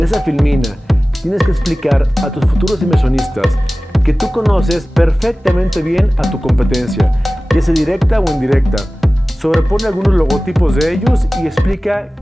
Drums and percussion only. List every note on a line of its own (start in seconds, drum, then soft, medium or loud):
0.13 open hi-hat medium
0.13 cowbell medium
0.39 kick loud
0.52 high tom medium
0.64 open hi-hat medium
0.90 kick loud
1.15 open hi-hat medium
1.40 kick loud
1.40 cross-stick medium
1.66 open hi-hat medium
1.91 kick loud
2.17 open hi-hat medium
2.17 high tom medium
2.17 cowbell medium
2.42 kick loud
2.55 high tom medium
2.68 open hi-hat medium
2.81 high tom medium
2.93 kick loud
2.93 cowbell medium
3.18 open hi-hat medium
3.18 cowbell medium
3.44 kick loud
3.44 cross-stick medium
3.69 open hi-hat medium
3.95 kick loud
4.20 open hi-hat medium
4.20 cowbell medium
4.46 kick loud
4.59 high tom medium
4.71 open hi-hat medium
4.96 kick loud
5.22 open hi-hat medium
5.47 kick loud
5.47 cross-stick medium
5.73 open hi-hat medium
5.98 kick loud
6.24 open hi-hat medium
6.24 high tom medium
6.24 cowbell medium
6.49 kick loud
6.62 high tom medium
6.74 open hi-hat medium
6.88 high tom medium
7.00 kick loud
7.00 cowbell medium
7.25 open hi-hat medium
7.25 cowbell medium
7.51 kick loud
7.51 cross-stick medium
7.76 open hi-hat medium
8.02 kick loud
8.27 open hi-hat medium
8.27 cowbell medium
8.52 kick loud
8.65 high tom medium
8.78 open hi-hat medium
9.03 kick loud
9.29 open hi-hat medium
9.54 kick loud
9.54 cross-stick medium
9.79 open hi-hat medium
10.05 kick loud
10.30 open hi-hat medium
10.30 high tom medium
10.30 cowbell medium
10.56 kick loud
10.69 high tom medium
10.81 open hi-hat medium
10.94 high tom medium
11.07 kick loud
11.07 cowbell medium
11.32 open hi-hat medium
11.32 cowbell medium
11.57 kick loud
11.57 cross-stick medium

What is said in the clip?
esa filmina tienes que explicar a tus futuros inversionistas que tú conoces perfectamente bien a tu competencia, ya sea directa o indirecta. Sobrepone algunos logotipos de ellos y explica